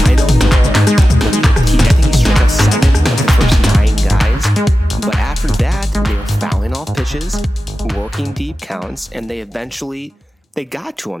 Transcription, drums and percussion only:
0.00 closed hi-hat medium
0.06 kick loud
0.06 closed hi-hat medium
0.06 shaker medium
0.18 cross-stick medium
0.18 open hi-hat medium
0.18 shaker soft
0.29 open hi-hat loud
0.29 mid tom medium
0.41 cross-stick medium
0.41 snare medium
0.41 closed hi-hat medium
0.41 shaker medium
0.52 kick loud
0.52 cross-stick medium
0.52 clap loud
0.52 closed hi-hat medium
0.52 shaker medium
0.64 shaker soft
0.75 snare soft
0.75 clap medium
0.75 open hi-hat loud
0.87 cross-stick medium
0.87 closed hi-hat medium
0.87 shaker medium
0.98 kick loud
0.98 snare medium
0.98 closed hi-hat medium
0.98 shaker medium
1.10 mid tom medium
1.10 shaker soft
1.21 cross-stick medium
1.21 snare medium
1.21 open hi-hat loud
1.33 closed hi-hat medium
1.33 shaker medium
1.44 kick loud
1.44 clap loud
1.44 closed hi-hat medium
1.44 shaker medium
1.56 cross-stick medium
1.56 mid tom medium
1.56 shaker soft
1.67 open hi-hat loud
1.79 snare medium
1.79 closed hi-hat medium
1.79 mid tom medium
1.79 shaker medium
1.85 closed hi-hat medium
1.90 kick loud
1.90 cross-stick medium
1.90 closed hi-hat medium
1.90 shaker medium
2.02 open hi-hat medium
2.02 shaker soft
2.13 open hi-hat loud
2.13 mid tom loud
2.25 cross-stick medium
2.25 snare medium
2.25 closed hi-hat medium
2.25 shaker medium
2.36 kick loud
2.36 clap loud
2.36 closed hi-hat medium
2.36 shaker medium
2.49 shaker soft
2.59 cross-stick medium
2.59 snare soft
2.59 clap medium
2.59 open hi-hat loud
2.71 closed hi-hat medium
2.71 shaker medium
2.82 kick loud
2.82 snare medium
2.82 closed hi-hat medium
2.82 shaker medium
2.94 cross-stick medium
2.94 shaker soft
3.06 cross-stick medium
3.06 snare medium
3.06 open hi-hat loud
3.06 mid tom loud
3.18 closed hi-hat medium
3.18 shaker medium
3.29 kick loud
3.29 cross-stick medium
3.29 clap loud
3.29 closed hi-hat medium
3.29 shaker medium
3.41 snare medium
3.41 mid tom loud
3.41 shaker soft
3.52 kick medium
3.52 snare medium
3.52 open hi-hat loud
3.64 snare medium
3.64 closed hi-hat medium
3.64 shaker medium
3.69 closed hi-hat medium
3.75 kick loud
3.75 closed hi-hat medium
3.87 open hi-hat medium
3.98 open hi-hat loud
4.10 closed hi-hat medium
4.21 kick loud
4.21 clap loud
4.21 closed hi-hat medium
4.44 clap medium
4.44 open hi-hat loud
4.56 closed hi-hat medium
4.67 kick loud
4.67 closed hi-hat medium
4.90 open hi-hat loud
5.02 closed hi-hat medium
5.13 kick loud
5.13 clap loud
5.13 closed hi-hat medium
5.36 open hi-hat loud
5.48 closed hi-hat soft
5.54 closed hi-hat medium
5.59 kick loud
5.59 closed hi-hat medium
5.72 open hi-hat medium
5.83 open hi-hat loud
5.95 closed hi-hat medium
6.06 kick loud
6.06 clap loud
6.06 closed hi-hat medium
6.29 open hi-hat loud
6.41 closed hi-hat medium
6.52 kick loud
6.52 closed hi-hat medium
6.75 open hi-hat loud
6.87 closed hi-hat medium
6.98 kick loud
6.98 clap loud
6.98 closed hi-hat medium
7.21 open hi-hat loud
7.33 closed hi-hat soft
7.39 closed hi-hat medium
7.44 kick loud
7.44 closed hi-hat medium
7.56 open hi-hat medium
7.67 open hi-hat loud
7.79 closed hi-hat soft
7.90 kick loud
7.90 clap loud
7.90 closed hi-hat medium
8.13 clap medium
8.13 open hi-hat loud
8.25 closed hi-hat soft
8.36 kick loud
8.36 closed hi-hat medium
8.59 open hi-hat loud
8.71 closed hi-hat medium
8.82 kick loud
8.82 clap loud
8.82 closed hi-hat medium
9.06 open hi-hat loud
9.18 closed hi-hat soft
9.23 closed hi-hat medium
9.29 kick loud
9.29 closed hi-hat medium
9.41 open hi-hat medium
9.52 open hi-hat loud
9.64 closed hi-hat soft
9.75 kick loud
9.75 clap loud
9.75 closed hi-hat medium
9.98 open hi-hat loud
10.10 closed hi-hat soft
10.21 kick loud
10.21 closed hi-hat medium
10.44 open hi-hat loud
10.56 closed hi-hat soft
10.67 kick loud
10.67 clap loud
10.67 closed hi-hat medium
10.79 kick medium
10.90 open hi-hat loud
11.02 closed hi-hat soft

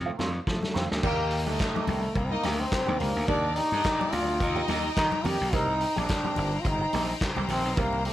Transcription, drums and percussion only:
0.19 snare medium
0.19 high conga medium
0.47 kick loud
0.47 snare medium
0.63 snare medium
0.63 muted conga soft
0.63 high conga medium
0.75 snare loud
0.75 low conga medium
0.92 snare medium
1.03 kick loud
1.03 crash loud
1.31 open hi-hat medium
1.47 high conga medium
1.59 kick loud
1.59 snare loud
1.59 clap medium
1.59 closed hi-hat medium
1.59 muted conga soft
1.76 muted conga soft
1.76 high conga medium
1.87 open hi-hat medium
1.87 high conga medium
1.87 low conga medium
2.15 kick medium
2.15 closed hi-hat medium
2.15 muted conga soft
2.43 snare soft
2.43 open hi-hat medium
2.43 high conga medium
2.72 kick loud
2.72 snare loud
2.72 clap loud
2.72 closed hi-hat medium
2.88 high conga medium
3.00 open hi-hat medium
3.00 high conga medium
3.00 low conga medium
3.28 kick loud
3.28 closed hi-hat medium
3.56 open hi-hat medium
3.72 high conga medium
3.84 kick loud
3.84 snare loud
3.84 clap loud
3.84 closed hi-hat medium
3.84 muted conga soft
4.01 muted conga soft
4.01 high conga medium
4.12 open hi-hat medium
4.12 high conga medium
4.12 low conga medium
4.40 kick loud
4.40 closed hi-hat medium
4.40 muted conga soft
4.56 muted conga soft
4.68 snare soft
4.68 open hi-hat medium
4.68 high conga medium
4.96 kick loud
4.96 snare loud
4.96 clap loud
4.96 closed hi-hat medium
5.12 muted conga soft
5.12 high conga medium
5.25 open hi-hat medium
5.25 high conga medium
5.25 low conga medium
5.53 kick loud
5.53 closed hi-hat medium
5.53 muted conga soft
5.80 open hi-hat medium
5.96 high conga medium
6.09 kick loud
6.09 snare loud
6.09 clap medium
6.09 closed hi-hat medium
6.09 muted conga soft
6.25 high conga medium
6.36 open hi-hat medium
6.36 high conga medium
6.36 low conga medium
6.65 kick loud
6.65 closed hi-hat medium
6.93 open hi-hat medium
6.93 high conga medium
7.21 kick loud
7.21 snare loud
7.21 clap loud
7.21 closed hi-hat medium
7.21 muted conga soft
7.36 high conga medium
7.49 open hi-hat medium
7.49 high conga medium
7.49 low conga medium
7.77 kick loud
7.77 closed hi-hat medium
7.77 muted conga soft
7.93 muted conga soft
8.05 open hi-hat medium

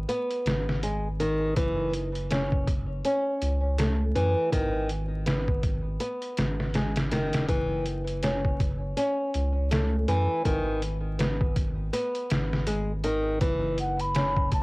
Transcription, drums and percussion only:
0.09 closed hi-hat medium
0.31 closed hi-hat soft
0.46 snare loud
0.46 closed hi-hat medium
0.69 snare soft
0.83 closed hi-hat medium
1.20 closed hi-hat medium
1.56 kick loud
1.56 closed hi-hat medium
1.94 closed hi-hat medium
2.15 closed hi-hat soft
2.31 snare loud
2.31 closed hi-hat medium
2.52 kick medium
2.68 kick medium
2.68 closed hi-hat medium
3.05 closed hi-hat medium
3.42 closed hi-hat medium
3.79 snare loud
3.79 closed hi-hat medium
4.16 closed hi-hat medium
4.53 kick medium
4.53 closed hi-hat medium
4.89 closed hi-hat medium
5.26 snare loud
5.26 closed hi-hat medium
5.48 kick medium
5.63 kick medium
5.63 closed hi-hat medium
6.00 closed hi-hat medium
6.22 closed hi-hat soft
6.37 snare loud
6.37 closed hi-hat medium
6.60 snare soft
6.74 snare loud
6.74 closed hi-hat medium
6.96 snare medium
6.96 closed hi-hat medium
7.12 snare loud
7.12 closed hi-hat medium
7.33 snare loud
7.33 closed hi-hat medium
7.49 kick loud
7.49 closed hi-hat medium
7.86 closed hi-hat medium
8.07 closed hi-hat soft
8.22 snare loud
8.22 closed hi-hat medium
8.45 kick medium
8.60 kick medium
8.60 closed hi-hat medium
8.97 closed hi-hat medium
9.34 closed hi-hat medium
9.71 snare loud
9.71 closed hi-hat medium
10.08 closed hi-hat medium
10.45 kick loud
10.45 closed hi-hat medium
10.82 closed hi-hat medium
11.19 snare loud
11.19 closed hi-hat medium
11.41 kick medium
11.56 kick medium
11.56 closed hi-hat medium
11.93 closed hi-hat medium
12.15 closed hi-hat soft
12.30 snare loud
12.30 closed hi-hat medium
12.53 snare soft
12.67 closed hi-hat medium
13.04 closed hi-hat medium
13.41 kick loud
13.41 closed hi-hat medium
13.78 closed hi-hat medium
14.00 closed hi-hat soft
14.15 snare loud
14.15 closed hi-hat medium
14.37 kick medium
14.52 kick medium
14.52 closed hi-hat medium

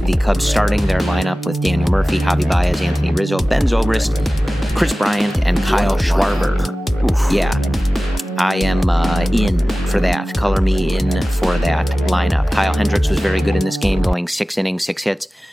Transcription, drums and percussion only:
0.13 kick loud
0.13 closed hi-hat medium
0.35 closed hi-hat medium
0.46 closed hi-hat soft
0.56 closed hi-hat medium
0.68 closed hi-hat medium
0.78 kick medium
0.78 snare medium
0.78 open hi-hat medium
0.90 closed hi-hat medium
1.00 snare loud
1.22 closed hi-hat medium
1.43 closed hi-hat medium
1.55 closed hi-hat soft
1.65 open hi-hat medium
1.87 kick loud
1.87 closed hi-hat medium
2.09 snare medium
2.09 closed hi-hat medium
2.20 closed hi-hat soft
2.30 closed hi-hat medium
2.42 closed hi-hat medium
2.52 kick loud
2.52 open hi-hat medium
2.63 closed hi-hat medium
2.74 snare loud
2.96 closed hi-hat medium
3.17 closed hi-hat medium
3.39 kick medium
3.39 open hi-hat loud
3.61 kick loud
3.61 closed hi-hat medium
3.82 closed hi-hat medium
3.94 closed hi-hat soft
4.04 closed hi-hat medium
4.16 closed hi-hat medium
4.26 kick medium
4.26 snare medium
4.26 open hi-hat medium
4.37 closed hi-hat medium
4.48 snare medium
4.62 snare medium
4.69 closed hi-hat medium
4.77 snare medium
4.91 snare medium
4.91 closed hi-hat medium
5.03 snare loud
5.03 closed hi-hat soft
5.13 open hi-hat loud
5.20 snare loud
5.35 kick loud
5.35 closed hi-hat medium
5.56 snare medium
5.56 closed hi-hat medium
5.68 closed hi-hat soft
5.78 closed hi-hat medium
5.90 closed hi-hat medium
6.00 kick loud
6.00 open hi-hat medium
6.11 closed hi-hat medium
6.22 snare loud
6.43 closed hi-hat medium
6.65 closed hi-hat medium
6.87 kick medium
6.87 open hi-hat loud
7.09 kick loud
7.09 closed hi-hat medium
7.30 closed hi-hat medium
7.42 closed hi-hat soft
7.52 closed hi-hat medium
7.64 closed hi-hat medium
7.74 kick medium
7.74 snare medium
7.74 open hi-hat medium
7.85 closed hi-hat medium
7.96 snare loud
8.17 closed hi-hat medium
8.39 closed hi-hat medium
8.51 closed hi-hat soft
8.61 open hi-hat loud
8.83 kick loud
8.83 closed hi-hat medium
9.04 snare medium
9.04 closed hi-hat medium
9.16 closed hi-hat soft
9.26 closed hi-hat medium
9.37 closed hi-hat medium
9.48 kick loud
9.48 open hi-hat medium
9.59 closed hi-hat medium
9.69 snare loud
9.91 closed hi-hat medium
10.13 closed hi-hat medium
10.35 kick medium
10.35 open hi-hat medium
10.56 kick loud
10.56 closed hi-hat medium
10.78 closed hi-hat medium
10.90 closed hi-hat soft
11.00 closed hi-hat medium
11.11 closed hi-hat medium
11.22 kick medium
11.22 snare medium
11.22 open hi-hat medium
11.33 closed hi-hat medium
11.43 snare loud
11.65 closed hi-hat medium
11.87 closed hi-hat medium
11.98 closed hi-hat soft
12.09 open hi-hat medium
12.30 kick loud
12.30 closed hi-hat medium
12.52 snare medium
12.52 closed hi-hat medium
12.64 closed hi-hat soft
12.74 closed hi-hat medium
12.85 closed hi-hat medium
12.96 kick loud
12.96 open hi-hat medium
13.07 closed hi-hat medium
13.17 snare loud
13.39 closed hi-hat medium
13.61 closed hi-hat medium
13.83 kick medium
13.83 open hi-hat medium
14.04 kick loud
14.04 closed hi-hat medium

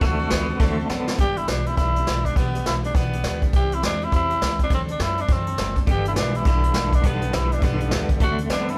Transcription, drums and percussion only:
0.01 kick loud
0.01 open hi-hat soft
0.30 snare loud
0.30 open hi-hat medium
0.60 kick loud
0.60 open hi-hat soft
0.89 snare medium
1.08 snare loud
1.18 kick loud
1.18 closed hi-hat medium
1.37 closed hi-hat medium
1.48 snare loud
1.48 closed hi-hat medium
1.66 closed hi-hat medium
1.77 kick loud
1.77 closed hi-hat medium
1.96 closed hi-hat medium
2.07 snare loud
2.07 closed hi-hat medium
2.25 kick medium
2.25 closed hi-hat medium
2.36 kick loud
2.36 closed hi-hat medium
2.55 closed hi-hat medium
2.66 snare loud
2.66 closed hi-hat medium
2.84 closed hi-hat medium
2.95 kick loud
2.95 closed hi-hat medium
3.13 closed hi-hat medium
3.24 snare loud
3.24 closed hi-hat medium
3.42 kick medium
3.42 closed hi-hat medium
3.53 kick loud
3.53 closed hi-hat medium
3.72 closed hi-hat medium
3.83 snare loud
3.83 closed hi-hat medium
4.02 closed hi-hat medium
4.12 kick loud
4.12 closed hi-hat medium
4.30 closed hi-hat medium
4.42 snare loud
4.42 closed hi-hat medium
4.59 kick medium
4.59 closed hi-hat medium
4.70 kick loud
4.70 closed hi-hat medium
4.88 closed hi-hat medium
5.00 snare loud
5.00 closed hi-hat medium
5.17 closed hi-hat medium
5.28 kick loud
5.28 closed hi-hat medium
5.47 closed hi-hat medium
5.58 snare loud
5.58 closed hi-hat medium
5.76 kick medium
5.76 closed hi-hat medium
5.87 kick loud
5.87 closed hi-hat medium
6.05 closed hi-hat medium
6.16 snare loud
6.16 closed hi-hat medium
6.34 closed hi-hat medium
6.45 kick loud
6.45 closed hi-hat medium
6.64 closed hi-hat medium
6.74 snare loud
6.74 closed hi-hat medium
6.93 kick medium
6.93 closed hi-hat medium
7.04 kick loud
7.04 closed hi-hat medium
7.22 closed hi-hat medium
7.33 snare loud
7.33 closed hi-hat medium
7.52 closed hi-hat medium
7.62 kick loud
7.62 closed hi-hat medium
7.80 closed hi-hat medium
7.91 snare loud
7.91 closed hi-hat medium
8.09 kick medium
8.09 closed hi-hat medium
8.20 kick loud
8.20 closed hi-hat medium
8.38 closed hi-hat medium
8.50 snare loud
8.50 closed hi-hat medium
8.68 closed hi-hat medium

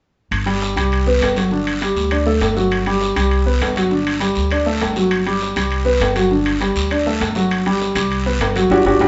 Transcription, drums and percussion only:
0.32 high timbale medium
0.32 long guiro medium
0.47 high timbale medium
0.62 low timbale medium
0.62 short guiro medium
0.77 high timbale medium
0.77 short guiro medium
0.92 high timbale medium
0.92 long guiro medium
1.22 high timbale medium
1.22 low timbale medium
1.22 short guiro medium
1.36 high timbale medium
1.36 short guiro medium
1.51 long guiro medium
1.67 high timbale medium
1.81 high timbale medium
1.81 low timbale medium
1.81 short guiro medium
1.96 short guiro medium
2.11 high timbale medium
2.11 long guiro medium
2.41 high timbale medium
2.41 low timbale medium
2.41 short guiro medium
2.57 short guiro medium
2.71 high timbale medium
2.71 long guiro medium
2.86 high timbale medium
3.01 low timbale medium
3.01 short guiro medium
3.16 high timbale medium
3.16 short guiro medium
3.31 high timbale medium
3.31 long guiro medium
3.61 high timbale medium
3.61 low timbale medium
3.61 short guiro medium
3.76 high timbale medium
3.76 short guiro medium
3.91 long guiro medium
4.07 high timbale medium
4.21 high timbale medium
4.21 low timbale medium
4.21 short guiro medium
4.35 short guiro medium
4.51 high timbale medium
4.51 long guiro medium
4.81 high timbale medium
4.81 low timbale medium
4.81 short guiro soft
4.96 short guiro medium
5.11 high timbale medium
5.11 long guiro medium
5.27 high timbale medium
5.41 low timbale soft
5.41 short guiro medium
5.56 high timbale medium
5.56 short guiro medium
5.71 high timbale medium
5.71 long guiro medium
6.00 high timbale medium
6.00 low timbale medium
6.00 short guiro medium
6.16 high timbale medium
6.16 short guiro medium
6.31 long guiro medium
6.46 high timbale medium
6.61 high timbale medium
6.61 low timbale medium
6.61 short guiro medium
6.76 short guiro medium
6.90 high timbale medium
6.90 long guiro medium
7.20 high timbale medium
7.20 low timbale medium
7.20 short guiro medium
7.35 short guiro medium
7.51 high timbale medium
7.51 long guiro medium
7.66 high timbale medium
7.80 low timbale medium
7.80 short guiro medium
7.95 high timbale medium
7.95 short guiro medium
8.11 high timbale medium
8.11 long guiro medium
8.40 high timbale medium
8.40 low timbale medium
8.40 short guiro medium
8.56 high timbale medium
8.56 short guiro medium
8.70 high timbale medium
8.70 long guiro medium
8.85 high timbale medium
8.85 long guiro medium
9.00 high timbale medium
9.00 long guiro medium

